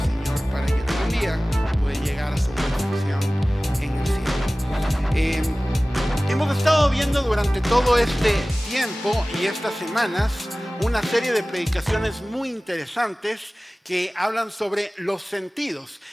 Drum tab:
CC |------------------------------------------------|------------------------------------------------|------------------------------------------------|------------------------------------------------|
HH |------x-----------x-----------x-----------x-----|------x-----------x-----------x-----------x-----|------x-----------x-----------x-----------x-----|------x-----------x-----------x-----------x-----|
SH |------x--x-----------------------x--------x-----|---------x--------------------x-----------------|------x--x-----------------------x--------x-----|---------x--------------------x-----------------|
CP |------------------------x-----------------------|------------------------x-----------------------|------------------------x-----------------------|------------------------x-----------------------|
SD |------------------------o-----------------------|------------------------o-----------------------|------------------------o-----------------------|------------------------o-----------------------|
FT |------------------------------------------------|------------------------------------------------|------------------------------------------------|------------------------------------------------|
BD |o--------o--------o-----------o-----------o-----|o--------o--------o-----------------------------|o--------o--------o-----------o-----------o-----|o--------o--------o-----------------------------|

CC |------------------------------------------------|x-----------------------------------------------|------------------------------------------------|------------------------------------------------|
HH |------x-----------x-----------x--------x--x-----|------x-----------x-----------x--------x--x-----|------x-----------x-----------x--------x--x-----|------------------------------------------------|
SH |------x--x-----------------------x--------x-----|---------x--------------------x-----------------|------x--x-----------------------x--------x-----|------------------------------------------------|
CP |------------------------x-----------------------|------------------------------------------------|------------------------------------------------|x-----------------------------------------------|
SD |------------------------o-----------o---o---o---|------------------------o-----------------------|------------------------o-----------------------|------------------------------------------------|
FT |------------------------------------------------|------------------------------------------------|------------------------------------------------|o-----------------------------------------------|
BD |o--------o--------o-----------o-----------o-----|o-----------------o-----------------------------|o-----------------o-----------------------o-----|o-----------------------------------------------|